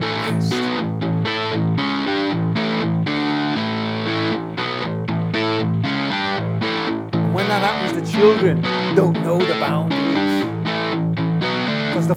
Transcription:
X:1
M:4/4
L:1/8
Q:1/4=118
K:A
V:1 name="Overdriven electric guitar" clef=bass
[A,,E,A,] [A,,E,] [B,,F,B,] [A,,E,] [A,,E,] [A,EA] [A,,E,] [C,G,C] | [=G,D=G] [A,,E,] [A,,E,A,] [A,,E,] [D,A,D]2 [A,,E,A,]2 | [A,,E,A,] [A,,E,] [B,,F,B,] [A,,E,] [A,,E,] [A,EA] [A,,E,] [C,G,C] | [=G,D=G] [A,,E,] [A,,E,A,] [A,,E,] [A,,E,] [B,,F,B,] [D,A,D] [A,,E,] |
[A,,E,A,] [A,,E,] [B,,F,B,] [A,,E,] [A,,E,] [A,EA] [A,,E,] [C,G,C] | [=G,D=G] [A,,E,] [A,,E,A,] [A,,E,] [A,,E,] [B,,F,B,] [D,A,D] [A,,E,] |]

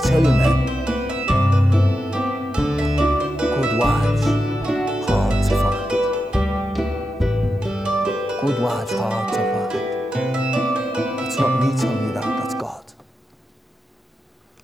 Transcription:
X:1
M:3/4
L:1/8
Q:"Swing" 1/4=143
K:G
V:1 name="Mandolin"
B e d c B e | d B A2 G2 | A e d c B e | d B A2 F A |
B e d c B A | G4 z2 | A d c B A d | B G F2 E2 |
B e d c B e | d B A2 G2 |]
V:2 name="Nylon-string guitar"
C,2 [B,CE]2 [B,CE]2 | C,2 [B,CE]2 [B,CE]2 | D,2 [DEF]2 [DEF]2 | D,2 [DEF]2 [DEF]2 |
G,2 [EGB]2 [EGB]2 | G,2 [EGB]2 [EGB]2 | G,2 [GAB]2 [GAB]2 | G,2 [G,AB]2 [GAB]2 |
C,2 [B,CE]2 [B,CE]2 | C,2 [B,CE]2 [B,CE]2 |]
V:3 name="Upright bass" clef=bass
C,,4 z2 | G,,4 z2 | D,,4 z2 | A,,,4 z2 |
G,,,4 z2 | D,,4 A,,, G,,, | z6 | z6 |
z6 | z6 |]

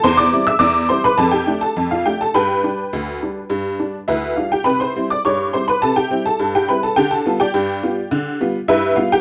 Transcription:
X:1
M:2/4
L:1/16
Q:1/4=104
K:C
V:1 name="Honky-tonk piano"
[cc'] [dd']2 [ee'] [dd']2 [cc'] [Bb] | [Aa] [Gg]2 [Aa]2 [Ff] [Gg] [Aa] | [Bgb]8- | [Bgb]4 [EBe]2 [Ff] [Gg] |
[Bb] [cc']2 [dd'] [_d_d']2 [cc'] [Bb] | [Aa] [Gg]2 [Aa]2 [Gg] [Bb] [Aa] | [Gg] [Aa]2 [Gdg]4- [Gdg]- | [Gdg]4 [EBe]2 [Ff] [Gg] |]
V:2 name="Honky-tonk piano" clef=bass
E,,2 [G,CE]2 E,,2 [G,CE]2 | F,,2 [A,D]2 F,,2 [A,D]2 | G,,2 [G,D]2 D,,2 [G,D]2 | G,,2 [G,D]2 D,,2 [G,D]2 |
C,2 [G,CE]2 G,,2 [G,CE]2 | C,2 [G,CE]2 G,,2 [G,CE]2 | D,2 [G,B,F]2 G,,2 [G,B,F]2 | D,2 [G,B,F]2 G,,2 [G,B,]2 |]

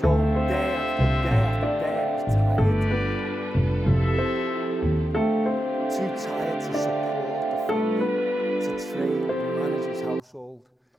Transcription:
X:1
M:4/4
L:1/16
Q:"Swing 16ths" 1/4=94
K:Ddor
V:1 name="Trumpet section"
[Ace]12- [Ace]2 z2 | [GBd]6 z2 [Ae]6 z2 | z16 | z16 |]
V:2 name="Vibraphone"
[DAcefg]6 z4 [DAcefg]2 [DAcefg]3 z | [G,DFAB]6 z2 [F,CEGA]2 [F,CEGA]2 [F,CEGA]3 z | [DAcefg]6 z4 [DAcefg]2 [DAcefg]3 z | [G,DFAB]6 z2 [F,CEGA]2 [F,CEGA]2 [F,CEGA]3 z |]
V:3 name="Upright piano"
[A,A]2 [Cc]8 [Dd]6 | [A,A]2 [B,B]8 [Cc]6 | [A,A]2 [Cc]8 [Dd]6 | [A,A]2 [B,B]8 [Cc]6 |]
V:4 name="String section"
[D,A,CDFG]16 | [G,DFAB]8 [C,F,EG]8 | [D,A,CDFG]16 | [G,DAB]8 [C,F,EG]8 |]
V:5 name="Double bass" clef=bass
D,,4 z2 C,,2 A,,,2 z4 ^G,,,2 | G,,,4 z2 F,,,2 F,,,2 z4 _E,,2 | z16 | z16 |]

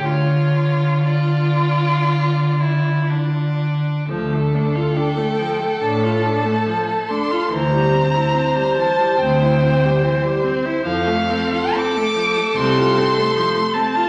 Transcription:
X:1
M:4/4
L:1/16
Q:1/4=71
K:Dm
V:1 name="Violin"
^c4 d8- d2 z2 | z4 g4 a6 c'2 | b6 a2 g6 z2 | f4 d'4 c'6 a2 |]
V:2 name="Violin"
F4 F6 E2 D4 | A16 | c16 | A16 |]
V:3 name="Viola"
F12- F2 z2 | F, A, D F D A, F, A, D F D A, F, A, D F | E, G, C E C G, E, G, C E C G, E, G, C E | F, A, C F C A, F, A, C F C A, F, A, C F |]
V:4 name="Cello" clef=bass
D,16 | D,,4 z4 A,,4 z4 | D,,4 z4 D,,4 z4 | F,,4 z4 C,,4 z4 |]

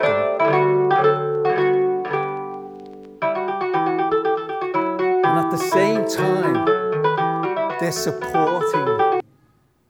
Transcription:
X:1
M:3/4
L:1/16
Q:1/4=118
K:G
V:1 name="Lute"
D3 E F3 G A3 F | F4 G4 z4 | [K:Em] E F G F G F G A G A G F | E2 F2 G3 F E4 |
F3 G A3 B G2 F E | F4- F G B A B A G F |]
V:2 name="Lute" clef=bass
[C,A,C]4 [D,G,B,]4 [D,F,C]4 | [G,,D,B,]4 [G,,D,B,]8 | [K:Em] G,4 E,8 | F,4 E,4 D,2 C,2 |
^D,2 E,2 F,2 D,2 E,2 G,2 | B,2 A,2 B,4 F,4 |]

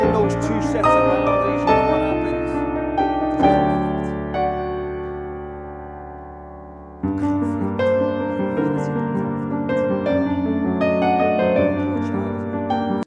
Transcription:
X:1
M:4/4
L:1/16
Q:1/4=76
K:Gm
V:1 name="Grand piano"
z4 [ebe']2 [dd']2 [Aea]6 [Gg]2 | [Gdg]4 [^Fd^f]8 z4 | z4 c4 B6 c2 | d4 e ^f e c d6 g2 |]
V:2 name="Grand piano"
B,,, D E D C D C D C,, E F E D E D E | [D,,^F,A,D]16 | G,, D B, G,2 D B, G, D, D B, G,2 D B, G, | ^F,, D A, ^F,2 D A, F, G,, D B, G,2 D B, G, |]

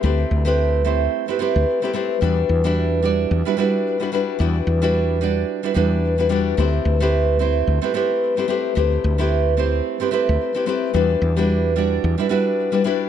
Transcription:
X:1
M:4/4
L:1/16
Q:"Swing 16ths" 1/4=110
K:Em
V:1 name="Nylon-string guitar"
[A,CEGB]3 [A,CEGB]3 [A,CEGc]3 [A,CEGB] [A,CEGB]3 [A,CEGB] [A,CEGB]2 | [G,DEFB]3 [G,DEFB]3 [G,DEFd]3 [G,DEFB] [G,DEFB]3 [G,DEFB] [G,DEFB]2 | [G,DEFB]3 [G,DEFB]3 [G,DEFd]3 [G,DEFB] [G,DEFB]3 [G,DEFB] [G,DEFB]2 | [A,CEGB]3 [A,CEGB]3 [A,CEGc]3 [A,CEGB] [A,CEGB]3 [A,CEGB] [A,CEGB]2 |
[A,CEGB]3 [A,CEGB]3 [A,CEGc]3 [A,CEGB] [A,CEGB]3 [A,CEGB] [A,CEGB]2 | [G,DEFB]3 [G,DEFB]3 [G,DEFd]3 [G,DEFB] [G,DEFB]3 [G,DEFB] [G,DEFB]2 |]
V:2 name="Fretless electric bass" clef=bass
D,, z D,,4- D,, z4 D,, z4 | E,, z E,,4- E,, z E,, z6 z | E,, z E,,4- E,, z3 E,,4- E,, z | D,, z D,,4- D,, z D,, z6 z |
D,, z D,,4- D,, z4 D,, z4 | E,, z E,,4- E,, z E,, z6 z |]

